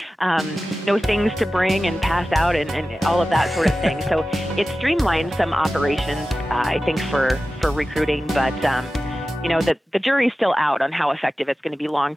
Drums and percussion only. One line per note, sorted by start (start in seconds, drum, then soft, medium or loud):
0.38 snare medium
0.56 snare medium
0.71 snare medium
1.04 kick loud
1.04 closed hi-hat medium
1.37 closed hi-hat medium
1.69 snare loud
1.69 closed hi-hat medium
2.03 kick medium
2.03 closed hi-hat medium
2.36 kick medium
2.36 closed hi-hat medium
2.69 closed hi-hat medium
3.02 snare loud
3.02 closed hi-hat medium
3.35 open hi-hat medium
3.68 kick loud
3.68 closed hi-hat medium
4.01 closed hi-hat medium
4.33 snare loud
4.33 closed hi-hat medium
4.66 closed hi-hat medium
4.99 kick medium
4.99 closed hi-hat medium
5.32 closed hi-hat medium
5.65 snare loud
5.65 closed hi-hat medium
5.98 kick medium
5.98 open hi-hat medium
6.31 kick loud
6.31 closed hi-hat medium
6.64 closed hi-hat medium
6.97 snare loud
6.97 closed hi-hat medium
7.30 kick loud
7.30 closed hi-hat medium
7.63 kick medium
7.63 closed hi-hat medium
7.96 closed hi-hat medium
8.29 snare loud
8.29 closed hi-hat medium
8.62 open hi-hat medium
8.95 kick loud
8.95 closed hi-hat medium
9.28 closed hi-hat medium
9.61 snare loud
9.61 closed hi-hat medium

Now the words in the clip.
um, no things to bring and pass out and, and all of that sort of thing. so it streamlines some operations, uh, I think, for for recruiting. But um, you know, the the jury's still out on how effective it's going to be long